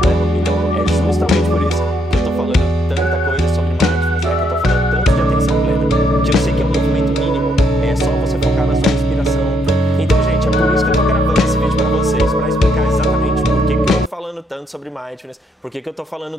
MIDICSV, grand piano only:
0, 0, Header, 1, 2, 480
1, 0, Start_track
1, 0, Tempo, 839161
1, 18, Time_signature, 12, 3, 24, 8
1, 8041, End_track
2, 0, Start_track
2, 0, Title_t, "Grand piano"
2, 0, Program_c, 0, 0
2, 5, Note_on_c, 0, 66, 63
2, 14, Note_on_c, 0, 68, 55
2, 17, Note_on_c, 0, 74, 65
2, 192, Note_off_c, 0, 66, 0
2, 196, Note_off_c, 0, 68, 0
2, 197, Note_off_c, 0, 74, 0
2, 243, Note_on_c, 0, 66, 51
2, 252, Note_on_c, 0, 68, 49
2, 254, Note_on_c, 0, 74, 58
2, 430, Note_off_c, 0, 66, 0
2, 435, Note_off_c, 0, 68, 0
2, 436, Note_off_c, 0, 74, 0
2, 491, Note_on_c, 0, 66, 51
2, 495, Note_on_c, 0, 68, 46
2, 503, Note_on_c, 0, 74, 54
2, 674, Note_off_c, 0, 66, 0
2, 676, Note_off_c, 0, 68, 0
2, 680, Note_off_c, 0, 74, 0
2, 735, Note_on_c, 0, 66, 48
2, 740, Note_on_c, 0, 68, 46
2, 742, Note_on_c, 0, 74, 52
2, 916, Note_off_c, 0, 66, 0
2, 918, Note_off_c, 0, 68, 0
2, 920, Note_off_c, 0, 74, 0
2, 972, Note_on_c, 0, 66, 56
2, 973, Note_on_c, 0, 68, 47
2, 982, Note_on_c, 0, 74, 56
2, 1154, Note_off_c, 0, 66, 0
2, 1155, Note_off_c, 0, 68, 0
2, 1160, Note_off_c, 0, 74, 0
2, 1205, Note_on_c, 0, 66, 49
2, 1211, Note_on_c, 0, 68, 44
2, 1219, Note_on_c, 0, 74, 58
2, 1391, Note_off_c, 0, 66, 0
2, 1394, Note_off_c, 0, 68, 0
2, 1398, Note_off_c, 0, 74, 0
2, 1455, Note_on_c, 0, 66, 51
2, 1459, Note_on_c, 0, 68, 50
2, 1464, Note_on_c, 0, 74, 61
2, 1636, Note_off_c, 0, 66, 0
2, 1638, Note_off_c, 0, 68, 0
2, 1640, Note_off_c, 0, 74, 0
2, 1698, Note_on_c, 0, 66, 50
2, 1701, Note_on_c, 0, 68, 48
2, 1708, Note_on_c, 0, 73, 57
2, 1877, Note_off_c, 0, 66, 0
2, 1879, Note_off_c, 0, 68, 0
2, 1882, Note_off_c, 0, 73, 0
2, 1936, Note_on_c, 0, 66, 49
2, 1937, Note_on_c, 0, 68, 45
2, 1942, Note_on_c, 0, 74, 55
2, 2116, Note_off_c, 0, 66, 0
2, 2116, Note_off_c, 0, 68, 0
2, 2119, Note_off_c, 0, 74, 0
2, 2179, Note_on_c, 0, 66, 53
2, 2181, Note_on_c, 0, 68, 49
2, 2189, Note_on_c, 0, 71, 63
2, 2357, Note_off_c, 0, 66, 0
2, 2358, Note_off_c, 0, 68, 0
2, 2363, Note_off_c, 0, 71, 0
2, 2418, Note_on_c, 0, 66, 52
2, 2424, Note_on_c, 0, 68, 52
2, 2426, Note_on_c, 0, 74, 62
2, 2597, Note_off_c, 0, 66, 0
2, 2600, Note_off_c, 0, 68, 0
2, 2601, Note_off_c, 0, 74, 0
2, 2654, Note_on_c, 0, 66, 52
2, 2664, Note_on_c, 0, 68, 49
2, 2665, Note_on_c, 0, 74, 56
2, 2835, Note_off_c, 0, 66, 0
2, 2840, Note_off_c, 0, 68, 0
2, 2841, Note_off_c, 0, 74, 0
2, 2894, Note_on_c, 0, 63, 65
2, 2897, Note_on_c, 0, 69, 58
2, 2903, Note_on_c, 0, 73, 75
2, 3075, Note_off_c, 0, 63, 0
2, 3077, Note_off_c, 0, 69, 0
2, 3079, Note_off_c, 0, 73, 0
2, 3138, Note_on_c, 0, 63, 55
2, 3145, Note_on_c, 0, 69, 50
2, 3152, Note_on_c, 0, 75, 56
2, 3317, Note_off_c, 0, 63, 0
2, 3321, Note_off_c, 0, 69, 0
2, 3324, Note_off_c, 0, 75, 0
2, 3373, Note_on_c, 0, 63, 56
2, 3380, Note_on_c, 0, 69, 46
2, 3383, Note_on_c, 0, 73, 60
2, 3554, Note_off_c, 0, 63, 0
2, 3558, Note_off_c, 0, 69, 0
2, 3560, Note_off_c, 0, 73, 0
2, 3616, Note_on_c, 0, 63, 53
2, 3621, Note_on_c, 0, 69, 46
2, 3628, Note_on_c, 0, 73, 54
2, 3796, Note_off_c, 0, 63, 0
2, 3798, Note_off_c, 0, 69, 0
2, 3802, Note_off_c, 0, 73, 0
2, 3856, Note_on_c, 0, 63, 54
2, 3861, Note_on_c, 0, 69, 46
2, 3865, Note_on_c, 0, 73, 60
2, 4036, Note_off_c, 0, 63, 0
2, 4039, Note_off_c, 0, 69, 0
2, 4040, Note_off_c, 0, 73, 0
2, 4088, Note_on_c, 0, 63, 52
2, 4097, Note_on_c, 0, 69, 45
2, 4104, Note_on_c, 0, 73, 57
2, 4272, Note_off_c, 0, 63, 0
2, 4276, Note_off_c, 0, 69, 0
2, 4280, Note_off_c, 0, 73, 0
2, 4333, Note_on_c, 0, 63, 58
2, 4338, Note_on_c, 0, 69, 50
2, 4342, Note_on_c, 0, 73, 56
2, 4515, Note_off_c, 0, 63, 0
2, 4517, Note_off_c, 0, 69, 0
2, 4519, Note_off_c, 0, 73, 0
2, 4572, Note_on_c, 0, 63, 54
2, 4581, Note_on_c, 0, 69, 47
2, 4584, Note_on_c, 0, 73, 58
2, 4754, Note_off_c, 0, 63, 0
2, 4758, Note_off_c, 0, 69, 0
2, 4760, Note_off_c, 0, 73, 0
2, 4810, Note_on_c, 0, 63, 49
2, 4812, Note_on_c, 0, 69, 45
2, 4818, Note_on_c, 0, 73, 55
2, 4993, Note_off_c, 0, 63, 0
2, 4994, Note_off_c, 0, 69, 0
2, 4997, Note_off_c, 0, 73, 0
2, 5045, Note_on_c, 0, 63, 54
2, 5053, Note_on_c, 0, 69, 51
2, 5057, Note_on_c, 0, 73, 59
2, 5231, Note_off_c, 0, 63, 0
2, 5235, Note_off_c, 0, 69, 0
2, 5237, Note_off_c, 0, 73, 0
2, 5290, Note_on_c, 0, 63, 65
2, 5295, Note_on_c, 0, 69, 58
2, 5301, Note_on_c, 0, 73, 66
2, 5473, Note_off_c, 0, 63, 0
2, 5476, Note_off_c, 0, 69, 0
2, 5479, Note_off_c, 0, 73, 0
2, 5528, Note_on_c, 0, 63, 68
2, 5532, Note_on_c, 0, 69, 55
2, 5541, Note_on_c, 0, 73, 68
2, 5712, Note_off_c, 0, 63, 0
2, 5714, Note_off_c, 0, 69, 0
2, 5719, Note_off_c, 0, 73, 0
2, 5771, Note_on_c, 0, 63, 72
2, 5778, Note_on_c, 0, 69, 70
2, 5784, Note_on_c, 0, 75, 82
2, 5954, Note_off_c, 0, 63, 0
2, 5957, Note_off_c, 0, 69, 0
2, 5960, Note_off_c, 0, 75, 0
2, 6002, Note_on_c, 0, 63, 52
2, 6011, Note_on_c, 0, 69, 46
2, 6013, Note_on_c, 0, 73, 54
2, 6189, Note_off_c, 0, 63, 0
2, 6194, Note_off_c, 0, 69, 0
2, 6195, Note_off_c, 0, 73, 0
2, 6253, Note_on_c, 0, 63, 49
2, 6253, Note_on_c, 0, 69, 47
2, 6265, Note_on_c, 0, 73, 54
2, 6435, Note_off_c, 0, 63, 0
2, 6435, Note_off_c, 0, 69, 0
2, 6441, Note_off_c, 0, 73, 0
2, 6491, Note_on_c, 0, 63, 52
2, 6497, Note_on_c, 0, 69, 47
2, 6500, Note_on_c, 0, 73, 56
2, 6674, Note_off_c, 0, 63, 0
2, 6677, Note_off_c, 0, 69, 0
2, 6678, Note_off_c, 0, 73, 0
2, 6733, Note_on_c, 0, 63, 53
2, 6739, Note_on_c, 0, 69, 49
2, 6742, Note_on_c, 0, 73, 58
2, 6915, Note_off_c, 0, 63, 0
2, 6918, Note_off_c, 0, 69, 0
2, 6919, Note_off_c, 0, 73, 0
2, 6970, Note_on_c, 0, 63, 48
2, 6978, Note_on_c, 0, 69, 45
2, 6978, Note_on_c, 0, 73, 56
2, 7153, Note_off_c, 0, 63, 0
2, 7157, Note_off_c, 0, 69, 0
2, 7158, Note_off_c, 0, 73, 0
2, 7211, Note_on_c, 0, 63, 55
2, 7216, Note_on_c, 0, 69, 48
2, 7218, Note_on_c, 0, 73, 58
2, 7394, Note_off_c, 0, 63, 0
2, 7396, Note_off_c, 0, 69, 0
2, 7398, Note_off_c, 0, 73, 0
2, 7452, Note_on_c, 0, 63, 49
2, 7462, Note_on_c, 0, 69, 46
2, 7466, Note_on_c, 0, 73, 60
2, 7634, Note_off_c, 0, 63, 0
2, 7640, Note_off_c, 0, 69, 0
2, 7641, Note_off_c, 0, 73, 0
2, 7694, Note_on_c, 0, 63, 47
2, 7701, Note_on_c, 0, 69, 46
2, 7703, Note_on_c, 0, 73, 57
2, 7876, Note_off_c, 0, 63, 0
2, 7879, Note_off_c, 0, 69, 0
2, 7880, Note_off_c, 0, 73, 0
2, 7934, Note_on_c, 0, 63, 49
2, 7941, Note_on_c, 0, 69, 49
2, 7948, Note_on_c, 0, 73, 59
2, 8041, Note_off_c, 0, 63, 0
2, 8041, Note_off_c, 0, 69, 0
2, 8041, Note_off_c, 0, 73, 0
2, 8041, End_track
0, 0, End_of_file